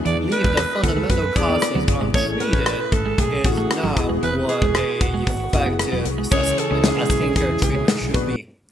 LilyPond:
<<
  \new Staff \with { instrumentName = "Alto saxophone" } { \time 4/4 \key cis \phrygian \tempo 4 = 115 d''8 b'4 a'8 b'8 d''4 r8 | cis''8 b'4 a'8 gis'8 fis'4 r8 | b'8 gis'4 fis'4. r4 | cis''8 a'8 gis'4 gis'8 gis'4 r8 | }
  \new Staff \with { instrumentName = "Grand piano" } { \time 4/4 \key cis \phrygian <b d' e' gis'>4 r4. <b d' e' gis'>4 r8 | <a cis' e' gis'>4~ <a cis' e' gis'>16 r4 r16 <a cis' e' gis'>4 <b e' fis' gis'>8~ | <b e' fis' gis'>4 r4. <b e' fis' gis'>4 r8 | <gis cis' e' gis'>8 r16 <gis cis' e' gis'>4~ <gis cis' e' gis'>16 r4. <b d' fis' b'>8 | }
  \new Staff \with { instrumentName = "Grand piano" } { \clef bass \time 4/4 \key cis \phrygian e4 r2. | a,4. r2 e8~ | e4 r2. | cis4. r2 b,8 | }
  \new Staff \with { instrumentName = "Clean electric guitar" } { \time 4/4 \key cis \phrygian e16 r8 gis16 r8 b16 gis16 b16 r8 b16 r16 fis16 r16 gis16 | a16 r16 b16 r8. a16 gis16 a16 r8 a16 r16 fis16 r16 gis16 | e16 r8 gis16 r8 b16 gis16 b16 r8 b16 r16 fis16 r16 gis16 | cis'16 r8 cis'16 r16 b16 r16 cis'16 r8 b16 cis'16 r8 b16 r16 | }
  \new Staff \with { instrumentName = "Analog synth pad" } { \clef bass \time 4/4 \key cis \phrygian r1 | r1 | r1 | <cis e gis e'>2.~ <cis e gis e'>8 <d fis b fis'>8 | }
  \new Staff \with { instrumentName = "Fingered electric bass" } { \clef bass \time 4/4 \key cis \phrygian e,8 r16 e,8 r16 d,8 fis,8 e,8 r16 d,16 g,,16 gis,,16 | a,,8 r16 a,,8 r16 gis,,8 b,,8 a,,8 r16 gis,,16 e,,16 dis,,16 | e,,8 r16 e,,8 r16 e,,8 gis,,8 fis,,8. e,,16 c,8 | cis,8 r16 cis,8 r16 b,,8 e,8 cis,8 r16 b,,16 b,,16 ais,,16 | }
  \new DrumStaff \with { instrumentName = "Drums" } \drummode { \time 4/4 hh8 hh16 bd16 <hh ss>8 <hh bd>8 <hh bd>8 <hh bd>8 <hh ss>8 <hh bd>8 | <hh bd>8 hh16 bd16 <hh ss>8 <hh bd>8 <hh bd>8 <hh bd>8 <hh ss>8 <hh bd>8 | hh8 hh16 bd16 <hh ss>8 <hh bd>8 <hh bd>8 <hh bd>8 <hh ss>8 hh8 | <cymc bd>8 hh8 <hh sn>8 <hh bd>8 <hh bd>8 <hh bd>8 <hh sn>8 <hh bd>8 | }
>>